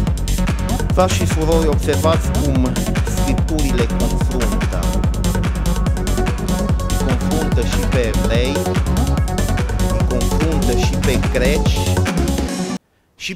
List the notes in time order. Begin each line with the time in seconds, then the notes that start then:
Already playing: F#3
0.07 F3, kick, cross-stick, closed hi-hat
0.17 F#1, closed hi-hat
0.28 F#1, open hi-hat
0.38 F#1 F#3, closed hi-hat
0.48 kick, cross-stick, clap, closed hi-hat
0.59 F#1 F#3, closed hi-hat
0.69 F#1 C#4, open hi-hat
0.80 F#1, cross-stick, closed hi-hat
0.90 kick, closed hi-hat
1.00 F#1 F#3, closed hi-hat
1.11 F#1 G#3, clap, open hi-hat
1.21 F#1 A3, cross-stick, closed hi-hat
1.31 F#4, kick, clap, closed hi-hat
1.42 G#1, closed hi-hat
1.52 G#1 F#3, open hi-hat
1.62 G#1 G#3, cross-stick, closed hi-hat
1.73 F3, kick, closed hi-hat
1.83 F#2, closed hi-hat
1.93 F#2, cross-stick, open hi-hat
2.04 F#2 F#3, closed hi-hat
2.14 kick, clap, closed hi-hat
2.24 C#2 F#3, closed hi-hat
2.35 C#2 C#4, cross-stick, open hi-hat
2.45 C#2, closed hi-hat
2.55 kick, closed hi-hat
2.66 F#1 F#3, closed hi-hat
2.76 F#1 G#3, cross-stick, open hi-hat
2.86 F#1 A3, closed hi-hat
2.97 F#4, kick, clap, closed hi-hat
3.07 G#1, cross-stick, closed hi-hat
3.17 G#1 F#3, open hi-hat
3.28 G#1 G#3, closed hi-hat
3.38 F3, kick, closed hi-hat
3.48 F#1, cross-stick, closed hi-hat
3.59 F#1, open hi-hat
3.69 F#1 F#3, closed hi-hat
3.79 kick, clap, closed hi-hat
3.90 F#1 F#3, cross-stick, closed hi-hat
4.00 F#1 C#4, open hi-hat
4.11 F#1, closed hi-hat
4.21 kick, cross-stick, closed hi-hat
4.31 F#1 F#3, closed hi-hat
4.42 F#1 G#3, clap, open hi-hat
4.52 F#1 A3, closed hi-hat
4.62 F#4, kick, cross-stick, clap, closed hi-hat
4.73 G#1, closed hi-hat
4.83 G#1 F#3, open hi-hat
4.93 G#1 G#3, closed hi-hat
5.04 F3, kick, cross-stick, closed hi-hat
5.14 G#1, closed hi-hat
5.24 G#1 F3, open hi-hat
5.35 G#1 F#3, cross-stick, closed hi-hat
5.45 kick, clap, closed hi-hat
5.55 G#1 F#3, closed hi-hat
5.66 G#1 F3, open hi-hat
5.76 G#1, cross-stick, closed hi-hat
5.86 C#5, kick, closed hi-hat
5.97 F#1 F#3 F#4, cross-stick, closed hi-hat
6.07 F#1 G#3 D5, open hi-hat
6.17 F#1 A3 F#4, closed hi-hat
6.28 F#4 B4, kick, cross-stick, clap, closed hi-hat
6.38 G#1 F#4, closed hi-hat
6.48 G#1 F#3 F#4, open hi-hat
6.59 G#1 G#3 C#5, closed hi-hat
6.69 F3 F#4, kick, cross-stick, closed hi-hat
6.79 F#1 C#5, closed hi-hat
6.90 F#1 F#4, open hi-hat
7.00 F#1 F#3 A4, closed hi-hat
7.11 F#4, kick, cross-stick, clap, closed hi-hat
7.21 F#1 F#3 G#4, closed hi-hat
7.31 F#1 C#4 F#4, open hi-hat
7.42 F#1 F#4, cross-stick, closed hi-hat
7.52 A4, kick, closed hi-hat
7.62 F#1 F#3 C#4, closed hi-hat
7.73 F#1 G#3 B4, clap, open hi-hat
7.83 F#1 A3 C#4, cross-stick, closed hi-hat
7.93 F#4 G#4, kick, clap, closed hi-hat
8.04 G#1 C#4, closed hi-hat
8.14 G#1 F#3 C#4, open hi-hat
8.24 G#1 G#3 A4, cross-stick, closed hi-hat
8.35 F3 C#4, kick, closed hi-hat
8.45 F#2 A4, closed hi-hat
8.55 F#2 C#4, cross-stick, open hi-hat
8.66 F#2 F#3 F#4, closed hi-hat
8.76 C#4, kick, clap, closed hi-hat
8.86 C#2 F#3 F4, closed hi-hat
8.97 C#2 C#4, cross-stick, open hi-hat
9.07 C#2 C#4, closed hi-hat
9.17 C#5, kick, closed hi-hat
9.28 F#1 F#3 F#4, closed hi-hat
9.38 F#1 G#3 D5, cross-stick, open hi-hat
9.48 F#1 A3 F#4, closed hi-hat
9.59 F#4 B4, kick, clap, closed hi-hat
9.69 G#1 F#4, cross-stick, closed hi-hat
9.79 G#1 F#3 F#4, open hi-hat
9.90 G#1 G#3 C#5, closed hi-hat
10.00 F3 F#4, kick, closed hi-hat
10.11 F#1 C#5, cross-stick, closed hi-hat
10.21 F#1 F#4, open hi-hat
10.31 F#1 F#3 A4, closed hi-hat
10.42 F#4, kick, clap, closed hi-hat
10.52 F#1 F#3 G#4, cross-stick, closed hi-hat
10.62 F#1 C#4 F#4, open hi-hat
10.73 F#1 F#4, closed hi-hat
10.83 A4, kick, cross-stick, closed hi-hat
10.93 F#1 F#3 C#4, closed hi-hat
11.04 F#1 G#3 B4, clap, open hi-hat
11.14 F#1 A3 C#4, closed hi-hat
11.24 F#4 G#4, kick, cross-stick, clap, closed hi-hat
11.35 G#1 C#4, closed hi-hat
11.45 G#1 F#3 C#4, open hi-hat
11.55 G#1 G#3 A4, closed hi-hat
11.66 F3 C#4, kick, cross-stick, closed hi-hat
11.76 F#2 A4, open hi-hat
11.86 F#2 C#4, open hi-hat
11.97 F#2 F#3 F#4, cross-stick, closed hi-hat
12.07 C#4, clap, closed hi-hat, high tom
12.17 C#2 F4 F#4, snare, closed hi-hat
12.28 C#2 F#3 C#4, open hi-hat
12.38 C#2 C#4, cross-stick, snare, closed hi-hat
12.48 F#3 C#5, crash, downlifter
12.59 F#3 F#4
12.69 G#3 D5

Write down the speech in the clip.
Frați și surori, observați cum Scripturile confruntă. Îi confruntă și pe evrei, îi confruntă și pe greci, și